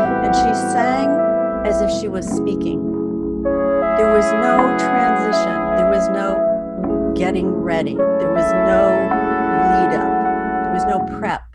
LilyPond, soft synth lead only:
\new Staff \with { instrumentName = "Soft synth lead" } { \time 6/8 \key a \lydian \tempo 4. = 53 fis''4 e''8 e''4 r8 | r4. cis''8 e''4 | fis''4 e''8 e''4 r8 | r4. cis''8 e''4 |
fis''4. fis''4 r8 | }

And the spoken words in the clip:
And she sang as if she was speaking. There was no transition, there was no getting ready, there was no lead up, there was no prep.